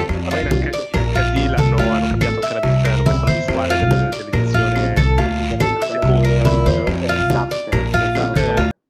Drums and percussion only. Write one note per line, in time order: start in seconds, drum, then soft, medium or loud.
0.09 high bongo medium
0.09 long guiro medium
0.09 claves medium
0.30 high conga soft
0.51 high bongo medium
0.51 high conga loud
0.51 short guiro medium
0.73 high bongo soft
0.73 high conga soft
0.73 short guiro medium
0.94 high bongo medium
0.94 high conga soft
0.94 low conga medium
0.94 long guiro medium
0.94 claves medium
1.15 high bongo soft
1.15 high conga soft
1.15 low conga medium
1.36 high bongo soft
1.36 low bongo medium
1.36 high conga soft
1.36 short guiro medium
1.36 claves medium
1.57 high bongo soft
1.57 high conga medium
1.57 short guiro medium
1.78 high bongo medium
1.78 high conga soft
1.78 long guiro medium
1.99 high conga soft
2.21 high bongo medium
2.21 high conga medium
2.21 short guiro medium
2.21 claves medium
2.42 high bongo soft
2.42 short guiro medium
2.63 high bongo medium
2.63 high conga soft
2.63 long guiro medium
2.85 high bongo soft
2.85 high conga soft
2.85 claves medium
3.06 high bongo soft
3.06 low bongo medium
3.06 high conga medium
3.06 short guiro medium
3.27 high bongo soft
3.27 high conga medium
3.27 short guiro medium
3.48 high bongo medium
3.48 high conga soft
3.48 long guiro medium
3.48 claves medium
3.70 high conga soft
3.91 high bongo medium
3.91 high conga loud
3.91 short guiro medium
4.12 high bongo soft
4.12 high conga soft
4.12 short guiro medium
4.33 high bongo medium
4.33 high conga soft
4.33 low conga medium
4.33 long guiro medium
4.33 claves medium
4.54 high bongo soft
4.54 high conga soft
4.54 low conga medium
4.75 high bongo soft
4.75 low bongo medium
4.75 high conga soft
4.75 short guiro medium
4.75 claves medium
4.96 high bongo soft
4.96 high conga loud
4.96 short guiro medium
5.18 high bongo medium
5.18 high conga soft
5.18 long guiro medium
5.39 high conga soft
5.60 high bongo medium
5.60 high conga loud
5.60 short guiro medium
5.60 claves medium
5.81 high bongo soft
5.81 short guiro medium
6.02 high bongo medium
6.02 high conga soft
6.02 long guiro medium
6.23 high bongo soft
6.23 high conga soft
6.23 claves medium
6.45 high bongo soft
6.45 low bongo medium
6.45 high conga medium
6.45 short guiro medium
6.66 high bongo soft
6.66 high conga medium
6.66 short guiro medium
6.87 high bongo medium
6.87 high conga soft
6.87 long guiro medium
6.87 claves medium
7.09 high conga soft
7.30 high bongo medium
7.30 high conga loud
7.30 short guiro medium
7.51 high bongo soft
7.51 high conga soft
7.51 short guiro medium
7.72 high bongo medium
7.72 high conga soft
7.72 low conga medium
7.72 long guiro medium
7.72 claves medium
7.93 high bongo soft
7.93 high conga soft
7.93 low conga medium
8.15 high bongo soft
8.15 low bongo medium
8.15 high conga soft
8.15 short guiro medium
8.15 claves medium
8.36 high bongo soft
8.36 high conga medium
8.36 short guiro medium
8.57 high bongo medium
8.57 high conga soft
8.57 long guiro medium